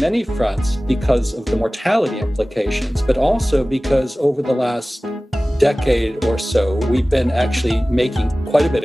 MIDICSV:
0, 0, Header, 1, 8, 480
1, 0, Start_track
1, 0, Key_signature, 4, "minor"
1, 0, Tempo, 594059
1, 467, Time_signature, 4, 2, 24, 8
1, 7123, End_track
2, 0, Start_track
2, 0, Title_t, "Synth pluck"
2, 0, Program_c, 0, 84
2, 4309, Note_on_c, 0, 76, 100
2, 4494, Note_off_c, 0, 76, 0
2, 4674, Note_on_c, 0, 78, 71
2, 4761, Note_off_c, 0, 78, 0
2, 5028, Note_on_c, 0, 80, 80
2, 5126, Note_off_c, 0, 80, 0
2, 5985, Note_on_c, 0, 78, 85
2, 6084, Note_off_c, 0, 78, 0
2, 6224, Note_on_c, 0, 76, 102
2, 6411, Note_off_c, 0, 76, 0
2, 6592, Note_on_c, 0, 78, 77
2, 6680, Note_off_c, 0, 78, 0
2, 6943, Note_on_c, 0, 80, 79
2, 7043, Note_off_c, 0, 80, 0
2, 7123, End_track
3, 0, Start_track
3, 0, Title_t, "Nylon-string guitar"
3, 0, Program_c, 1, 24
3, 222, Note_on_c, 1, 56, 98
3, 228, Note_on_c, 1, 61, 91
3, 233, Note_on_c, 1, 64, 94
3, 237, Note_on_c, 1, 68, 102
3, 336, Note_off_c, 1, 56, 0
3, 340, Note_off_c, 1, 61, 0
3, 341, Note_off_c, 1, 68, 0
3, 342, Note_off_c, 1, 64, 0
3, 701, Note_on_c, 1, 56, 82
3, 707, Note_on_c, 1, 59, 95
3, 712, Note_on_c, 1, 63, 95
3, 717, Note_on_c, 1, 68, 94
3, 816, Note_off_c, 1, 56, 0
3, 819, Note_off_c, 1, 59, 0
3, 821, Note_off_c, 1, 63, 0
3, 824, Note_off_c, 1, 68, 0
3, 1181, Note_on_c, 1, 56, 88
3, 1187, Note_on_c, 1, 59, 91
3, 1192, Note_on_c, 1, 63, 90
3, 1197, Note_on_c, 1, 68, 94
3, 1296, Note_off_c, 1, 56, 0
3, 1299, Note_off_c, 1, 59, 0
3, 1301, Note_off_c, 1, 63, 0
3, 1304, Note_off_c, 1, 68, 0
3, 1661, Note_on_c, 1, 56, 92
3, 1668, Note_on_c, 1, 59, 96
3, 1672, Note_on_c, 1, 63, 93
3, 1677, Note_on_c, 1, 68, 109
3, 1776, Note_off_c, 1, 56, 0
3, 1777, Note_off_c, 1, 68, 0
3, 1779, Note_off_c, 1, 59, 0
3, 1782, Note_off_c, 1, 63, 0
3, 1787, Note_on_c, 1, 68, 63
3, 1794, Note_on_c, 1, 63, 58
3, 1798, Note_on_c, 1, 59, 53
3, 1803, Note_on_c, 1, 56, 57
3, 1868, Note_off_c, 1, 68, 0
3, 1872, Note_off_c, 1, 63, 0
3, 1874, Note_off_c, 1, 59, 0
3, 1876, Note_off_c, 1, 56, 0
3, 2140, Note_on_c, 1, 56, 80
3, 2146, Note_on_c, 1, 59, 98
3, 2151, Note_on_c, 1, 63, 92
3, 2156, Note_on_c, 1, 68, 90
3, 2256, Note_off_c, 1, 56, 0
3, 2258, Note_off_c, 1, 59, 0
3, 2259, Note_off_c, 1, 68, 0
3, 2261, Note_off_c, 1, 63, 0
3, 2621, Note_on_c, 1, 56, 80
3, 2627, Note_on_c, 1, 59, 91
3, 2632, Note_on_c, 1, 64, 88
3, 2636, Note_on_c, 1, 68, 99
3, 2736, Note_off_c, 1, 56, 0
3, 2739, Note_off_c, 1, 59, 0
3, 2741, Note_off_c, 1, 64, 0
3, 2743, Note_off_c, 1, 68, 0
3, 3102, Note_on_c, 1, 56, 84
3, 3108, Note_on_c, 1, 59, 93
3, 3113, Note_on_c, 1, 64, 85
3, 3117, Note_on_c, 1, 68, 90
3, 3216, Note_off_c, 1, 56, 0
3, 3219, Note_off_c, 1, 59, 0
3, 3222, Note_off_c, 1, 64, 0
3, 3224, Note_off_c, 1, 68, 0
3, 3581, Note_on_c, 1, 56, 88
3, 3586, Note_on_c, 1, 59, 86
3, 3592, Note_on_c, 1, 64, 93
3, 3596, Note_on_c, 1, 68, 97
3, 3696, Note_off_c, 1, 56, 0
3, 3699, Note_off_c, 1, 59, 0
3, 3699, Note_off_c, 1, 68, 0
3, 3701, Note_off_c, 1, 64, 0
3, 3708, Note_on_c, 1, 68, 69
3, 3714, Note_on_c, 1, 64, 61
3, 3719, Note_on_c, 1, 59, 56
3, 3724, Note_on_c, 1, 56, 53
3, 3789, Note_off_c, 1, 68, 0
3, 3792, Note_off_c, 1, 64, 0
3, 3794, Note_off_c, 1, 59, 0
3, 3797, Note_off_c, 1, 56, 0
3, 4062, Note_on_c, 1, 56, 75
3, 4068, Note_on_c, 1, 59, 78
3, 4073, Note_on_c, 1, 64, 92
3, 4078, Note_on_c, 1, 68, 97
3, 4177, Note_off_c, 1, 56, 0
3, 4180, Note_off_c, 1, 59, 0
3, 4182, Note_off_c, 1, 64, 0
3, 4182, Note_off_c, 1, 68, 0
3, 4541, Note_on_c, 1, 56, 87
3, 4547, Note_on_c, 1, 61, 89
3, 4553, Note_on_c, 1, 64, 93
3, 4557, Note_on_c, 1, 68, 100
3, 4656, Note_off_c, 1, 56, 0
3, 4659, Note_off_c, 1, 61, 0
3, 4662, Note_off_c, 1, 64, 0
3, 4664, Note_off_c, 1, 68, 0
3, 5024, Note_on_c, 1, 56, 78
3, 5030, Note_on_c, 1, 61, 81
3, 5035, Note_on_c, 1, 64, 91
3, 5039, Note_on_c, 1, 68, 95
3, 5137, Note_off_c, 1, 56, 0
3, 5140, Note_off_c, 1, 61, 0
3, 5143, Note_off_c, 1, 64, 0
3, 5145, Note_off_c, 1, 68, 0
3, 5503, Note_on_c, 1, 56, 94
3, 5508, Note_on_c, 1, 61, 98
3, 5513, Note_on_c, 1, 64, 105
3, 5518, Note_on_c, 1, 68, 108
3, 5617, Note_off_c, 1, 56, 0
3, 5620, Note_off_c, 1, 61, 0
3, 5622, Note_off_c, 1, 64, 0
3, 5624, Note_off_c, 1, 68, 0
3, 5983, Note_on_c, 1, 56, 89
3, 5989, Note_on_c, 1, 61, 90
3, 5994, Note_on_c, 1, 64, 83
3, 5999, Note_on_c, 1, 68, 96
3, 6097, Note_off_c, 1, 56, 0
3, 6100, Note_off_c, 1, 61, 0
3, 6103, Note_off_c, 1, 64, 0
3, 6105, Note_off_c, 1, 68, 0
3, 6462, Note_on_c, 1, 56, 88
3, 6469, Note_on_c, 1, 61, 87
3, 6473, Note_on_c, 1, 64, 92
3, 6478, Note_on_c, 1, 68, 99
3, 6577, Note_off_c, 1, 56, 0
3, 6580, Note_off_c, 1, 61, 0
3, 6582, Note_off_c, 1, 64, 0
3, 6584, Note_off_c, 1, 68, 0
3, 6942, Note_on_c, 1, 56, 89
3, 6948, Note_on_c, 1, 61, 99
3, 6953, Note_on_c, 1, 64, 105
3, 6958, Note_on_c, 1, 68, 107
3, 7057, Note_off_c, 1, 56, 0
3, 7059, Note_off_c, 1, 61, 0
3, 7062, Note_off_c, 1, 64, 0
3, 7065, Note_off_c, 1, 68, 0
3, 7123, End_track
4, 0, Start_track
4, 0, Title_t, "Synth stab"
4, 0, Program_c, 2, 62
4, 226, Note_on_c, 2, 56, 74
4, 228, Note_on_c, 2, 61, 74
4, 230, Note_on_c, 2, 64, 72
4, 232, Note_on_c, 2, 68, 88
4, 337, Note_off_c, 2, 56, 0
4, 338, Note_off_c, 2, 61, 0
4, 338, Note_off_c, 2, 64, 0
4, 339, Note_off_c, 2, 68, 0
4, 465, Note_on_c, 2, 56, 93
4, 466, Note_on_c, 2, 59, 89
4, 468, Note_on_c, 2, 63, 86
4, 470, Note_on_c, 2, 68, 106
4, 803, Note_off_c, 2, 56, 0
4, 803, Note_off_c, 2, 59, 0
4, 804, Note_off_c, 2, 63, 0
4, 805, Note_off_c, 2, 68, 0
4, 833, Note_on_c, 2, 56, 79
4, 834, Note_on_c, 2, 59, 69
4, 836, Note_on_c, 2, 63, 68
4, 838, Note_on_c, 2, 68, 82
4, 1159, Note_off_c, 2, 56, 0
4, 1160, Note_off_c, 2, 59, 0
4, 1161, Note_off_c, 2, 63, 0
4, 1162, Note_off_c, 2, 68, 0
4, 1186, Note_on_c, 2, 56, 79
4, 1189, Note_on_c, 2, 59, 72
4, 1190, Note_on_c, 2, 63, 72
4, 1192, Note_on_c, 2, 68, 84
4, 1409, Note_off_c, 2, 56, 0
4, 1410, Note_off_c, 2, 59, 0
4, 1410, Note_off_c, 2, 63, 0
4, 1411, Note_off_c, 2, 68, 0
4, 1667, Note_on_c, 2, 56, 79
4, 1669, Note_on_c, 2, 59, 69
4, 1669, Note_on_c, 2, 63, 70
4, 1672, Note_on_c, 2, 68, 87
4, 1777, Note_off_c, 2, 56, 0
4, 1778, Note_off_c, 2, 59, 0
4, 1778, Note_off_c, 2, 63, 0
4, 1779, Note_off_c, 2, 68, 0
4, 2146, Note_on_c, 2, 56, 76
4, 2148, Note_on_c, 2, 59, 71
4, 2150, Note_on_c, 2, 63, 70
4, 2151, Note_on_c, 2, 68, 86
4, 2257, Note_off_c, 2, 56, 0
4, 2258, Note_off_c, 2, 59, 0
4, 2259, Note_off_c, 2, 63, 0
4, 2259, Note_off_c, 2, 68, 0
4, 2385, Note_on_c, 2, 56, 90
4, 2387, Note_on_c, 2, 59, 85
4, 2388, Note_on_c, 2, 64, 88
4, 2389, Note_on_c, 2, 68, 109
4, 2723, Note_off_c, 2, 56, 0
4, 2723, Note_off_c, 2, 59, 0
4, 2724, Note_off_c, 2, 64, 0
4, 2725, Note_off_c, 2, 68, 0
4, 2753, Note_on_c, 2, 56, 77
4, 2754, Note_on_c, 2, 59, 71
4, 2756, Note_on_c, 2, 64, 68
4, 2758, Note_on_c, 2, 68, 85
4, 3079, Note_off_c, 2, 56, 0
4, 3080, Note_off_c, 2, 59, 0
4, 3081, Note_off_c, 2, 64, 0
4, 3082, Note_off_c, 2, 68, 0
4, 3106, Note_on_c, 2, 56, 73
4, 3107, Note_on_c, 2, 59, 74
4, 3109, Note_on_c, 2, 64, 71
4, 3111, Note_on_c, 2, 68, 85
4, 3328, Note_off_c, 2, 56, 0
4, 3329, Note_off_c, 2, 59, 0
4, 3330, Note_off_c, 2, 64, 0
4, 3331, Note_off_c, 2, 68, 0
4, 3587, Note_on_c, 2, 56, 75
4, 3588, Note_on_c, 2, 59, 74
4, 3590, Note_on_c, 2, 64, 73
4, 3592, Note_on_c, 2, 68, 85
4, 3697, Note_off_c, 2, 56, 0
4, 3697, Note_off_c, 2, 59, 0
4, 3699, Note_off_c, 2, 64, 0
4, 3699, Note_off_c, 2, 68, 0
4, 4065, Note_on_c, 2, 56, 75
4, 4067, Note_on_c, 2, 59, 71
4, 4069, Note_on_c, 2, 64, 70
4, 4069, Note_on_c, 2, 68, 89
4, 4176, Note_off_c, 2, 56, 0
4, 4177, Note_off_c, 2, 59, 0
4, 4178, Note_off_c, 2, 64, 0
4, 4178, Note_off_c, 2, 68, 0
4, 4305, Note_on_c, 2, 56, 99
4, 4307, Note_on_c, 2, 61, 87
4, 4308, Note_on_c, 2, 64, 88
4, 4310, Note_on_c, 2, 68, 107
4, 4643, Note_off_c, 2, 56, 0
4, 4643, Note_off_c, 2, 61, 0
4, 4644, Note_off_c, 2, 64, 0
4, 4645, Note_off_c, 2, 68, 0
4, 4672, Note_on_c, 2, 56, 75
4, 4673, Note_on_c, 2, 61, 70
4, 4675, Note_on_c, 2, 64, 70
4, 4677, Note_on_c, 2, 68, 85
4, 4999, Note_off_c, 2, 56, 0
4, 5000, Note_off_c, 2, 61, 0
4, 5000, Note_off_c, 2, 64, 0
4, 5001, Note_off_c, 2, 68, 0
4, 5023, Note_on_c, 2, 56, 81
4, 5024, Note_on_c, 2, 61, 74
4, 5026, Note_on_c, 2, 64, 69
4, 5027, Note_on_c, 2, 68, 85
4, 5247, Note_off_c, 2, 56, 0
4, 5248, Note_off_c, 2, 61, 0
4, 5248, Note_off_c, 2, 64, 0
4, 5249, Note_off_c, 2, 68, 0
4, 5502, Note_on_c, 2, 56, 80
4, 5504, Note_on_c, 2, 61, 74
4, 5506, Note_on_c, 2, 64, 75
4, 5507, Note_on_c, 2, 68, 88
4, 5615, Note_off_c, 2, 56, 0
4, 5616, Note_off_c, 2, 61, 0
4, 5616, Note_off_c, 2, 64, 0
4, 5617, Note_off_c, 2, 68, 0
4, 5984, Note_on_c, 2, 56, 81
4, 5985, Note_on_c, 2, 61, 71
4, 5987, Note_on_c, 2, 64, 71
4, 5988, Note_on_c, 2, 68, 89
4, 6095, Note_off_c, 2, 56, 0
4, 6096, Note_off_c, 2, 61, 0
4, 6097, Note_off_c, 2, 64, 0
4, 6098, Note_off_c, 2, 68, 0
4, 6591, Note_on_c, 2, 56, 80
4, 6593, Note_on_c, 2, 61, 69
4, 6594, Note_on_c, 2, 64, 73
4, 6596, Note_on_c, 2, 68, 85
4, 6918, Note_off_c, 2, 56, 0
4, 6919, Note_off_c, 2, 61, 0
4, 6920, Note_off_c, 2, 64, 0
4, 6921, Note_off_c, 2, 68, 0
4, 6943, Note_on_c, 2, 56, 80
4, 6945, Note_on_c, 2, 61, 73
4, 6947, Note_on_c, 2, 64, 73
4, 6948, Note_on_c, 2, 68, 85
4, 7123, Note_off_c, 2, 56, 0
4, 7123, Note_off_c, 2, 61, 0
4, 7123, Note_off_c, 2, 64, 0
4, 7123, Note_off_c, 2, 68, 0
4, 7123, End_track
5, 0, Start_track
5, 0, Title_t, "Analog synth pad"
5, 0, Program_c, 3, 89
5, 4308, Note_on_c, 3, 49, 82
5, 4308, Note_on_c, 3, 56, 72
5, 4308, Note_on_c, 3, 64, 92
5, 6208, Note_off_c, 3, 64, 0
5, 6226, Note_on_c, 3, 66, 89
5, 7123, Note_off_c, 3, 49, 0
5, 7123, Note_off_c, 3, 56, 0
5, 7123, Note_off_c, 3, 66, 0
5, 7123, End_track
6, 0, Start_track
6, 0, Title_t, "Sub bass"
6, 0, Program_c, 4, 38
6, 227, Note_on_c, 4, 30, 89
6, 466, Note_on_c, 4, 32, 100
6, 478, Note_off_c, 4, 30, 0
6, 802, Note_off_c, 4, 32, 0
6, 831, Note_on_c, 4, 32, 87
6, 1052, Note_off_c, 4, 32, 0
6, 1188, Note_on_c, 4, 32, 100
6, 1304, Note_off_c, 4, 32, 0
6, 2148, Note_on_c, 4, 30, 95
6, 2367, Note_off_c, 4, 30, 0
6, 2387, Note_on_c, 4, 28, 100
6, 2723, Note_off_c, 4, 28, 0
6, 2752, Note_on_c, 4, 28, 98
6, 2972, Note_off_c, 4, 28, 0
6, 3108, Note_on_c, 4, 30, 93
6, 3224, Note_off_c, 4, 30, 0
6, 4306, Note_on_c, 4, 37, 108
6, 4526, Note_off_c, 4, 37, 0
6, 4672, Note_on_c, 4, 35, 95
6, 4893, Note_off_c, 4, 35, 0
6, 5026, Note_on_c, 4, 37, 103
6, 5143, Note_off_c, 4, 37, 0
6, 5266, Note_on_c, 4, 37, 102
6, 5603, Note_off_c, 4, 37, 0
6, 5632, Note_on_c, 4, 39, 94
6, 5985, Note_on_c, 4, 37, 99
6, 5997, Note_off_c, 4, 39, 0
6, 6205, Note_off_c, 4, 37, 0
6, 6226, Note_on_c, 4, 37, 97
6, 6446, Note_off_c, 4, 37, 0
6, 6592, Note_on_c, 4, 39, 92
6, 6813, Note_off_c, 4, 39, 0
6, 6946, Note_on_c, 4, 37, 104
6, 7063, Note_off_c, 4, 37, 0
6, 7123, End_track
7, 0, Start_track
7, 0, Title_t, "Muted nylon-string guitar strokes"
7, 351, Note_on_c, 9, 29, 49
7, 432, Note_off_c, 9, 29, 0
7, 4192, Note_on_c, 9, 29, 55
7, 4273, Note_off_c, 9, 29, 0
7, 7123, End_track
8, 0, Start_track
8, 0, Title_t, "Drums"
8, 466, Note_on_c, 9, 36, 119
8, 466, Note_on_c, 9, 42, 72
8, 547, Note_off_c, 9, 36, 0
8, 547, Note_off_c, 9, 42, 0
8, 832, Note_on_c, 9, 36, 96
8, 913, Note_off_c, 9, 36, 0
8, 946, Note_on_c, 9, 42, 69
8, 1027, Note_off_c, 9, 42, 0
8, 1185, Note_on_c, 9, 38, 105
8, 1266, Note_off_c, 9, 38, 0
8, 1427, Note_on_c, 9, 42, 85
8, 1507, Note_off_c, 9, 42, 0
8, 1666, Note_on_c, 9, 38, 67
8, 1747, Note_off_c, 9, 38, 0
8, 1793, Note_on_c, 9, 36, 95
8, 1794, Note_on_c, 9, 37, 90
8, 1873, Note_off_c, 9, 36, 0
8, 1875, Note_off_c, 9, 37, 0
8, 1904, Note_on_c, 9, 42, 85
8, 1985, Note_off_c, 9, 42, 0
8, 2275, Note_on_c, 9, 38, 116
8, 2355, Note_off_c, 9, 38, 0
8, 2386, Note_on_c, 9, 36, 113
8, 2387, Note_on_c, 9, 42, 72
8, 2467, Note_off_c, 9, 36, 0
8, 2468, Note_off_c, 9, 42, 0
8, 2752, Note_on_c, 9, 36, 94
8, 2833, Note_off_c, 9, 36, 0
8, 2866, Note_on_c, 9, 42, 68
8, 2947, Note_off_c, 9, 42, 0
8, 3105, Note_on_c, 9, 38, 108
8, 3186, Note_off_c, 9, 38, 0
8, 4306, Note_on_c, 9, 36, 121
8, 4306, Note_on_c, 9, 76, 80
8, 4307, Note_on_c, 9, 42, 74
8, 4307, Note_on_c, 9, 49, 96
8, 4387, Note_off_c, 9, 36, 0
8, 4387, Note_off_c, 9, 76, 0
8, 4388, Note_off_c, 9, 42, 0
8, 4388, Note_off_c, 9, 49, 0
8, 4546, Note_on_c, 9, 69, 78
8, 4626, Note_off_c, 9, 69, 0
8, 4672, Note_on_c, 9, 36, 96
8, 4674, Note_on_c, 9, 76, 78
8, 4753, Note_off_c, 9, 36, 0
8, 4754, Note_off_c, 9, 76, 0
8, 4786, Note_on_c, 9, 42, 72
8, 4867, Note_off_c, 9, 42, 0
8, 5024, Note_on_c, 9, 69, 75
8, 5024, Note_on_c, 9, 76, 77
8, 5026, Note_on_c, 9, 38, 113
8, 5105, Note_off_c, 9, 69, 0
8, 5105, Note_off_c, 9, 76, 0
8, 5107, Note_off_c, 9, 38, 0
8, 5267, Note_on_c, 9, 42, 89
8, 5348, Note_off_c, 9, 42, 0
8, 5504, Note_on_c, 9, 69, 83
8, 5504, Note_on_c, 9, 76, 84
8, 5505, Note_on_c, 9, 38, 69
8, 5585, Note_off_c, 9, 69, 0
8, 5585, Note_off_c, 9, 76, 0
8, 5586, Note_off_c, 9, 38, 0
8, 5632, Note_on_c, 9, 36, 99
8, 5633, Note_on_c, 9, 37, 93
8, 5713, Note_off_c, 9, 36, 0
8, 5714, Note_off_c, 9, 37, 0
8, 5744, Note_on_c, 9, 42, 89
8, 5825, Note_off_c, 9, 42, 0
8, 5873, Note_on_c, 9, 76, 74
8, 5954, Note_off_c, 9, 76, 0
8, 5984, Note_on_c, 9, 69, 70
8, 6065, Note_off_c, 9, 69, 0
8, 6113, Note_on_c, 9, 38, 127
8, 6194, Note_off_c, 9, 38, 0
8, 6226, Note_on_c, 9, 36, 124
8, 6226, Note_on_c, 9, 42, 75
8, 6226, Note_on_c, 9, 76, 82
8, 6306, Note_off_c, 9, 76, 0
8, 6307, Note_off_c, 9, 36, 0
8, 6307, Note_off_c, 9, 42, 0
8, 6465, Note_on_c, 9, 69, 81
8, 6546, Note_off_c, 9, 69, 0
8, 6592, Note_on_c, 9, 36, 99
8, 6594, Note_on_c, 9, 76, 77
8, 6672, Note_off_c, 9, 36, 0
8, 6674, Note_off_c, 9, 76, 0
8, 6706, Note_on_c, 9, 42, 74
8, 6787, Note_off_c, 9, 42, 0
8, 6946, Note_on_c, 9, 38, 113
8, 6946, Note_on_c, 9, 69, 76
8, 6946, Note_on_c, 9, 76, 74
8, 7027, Note_off_c, 9, 38, 0
8, 7027, Note_off_c, 9, 69, 0
8, 7027, Note_off_c, 9, 76, 0
8, 7123, End_track
0, 0, End_of_file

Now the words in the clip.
many fronts because of the mortality implications, but also because over the last decade or so, we've been actually making quite a bit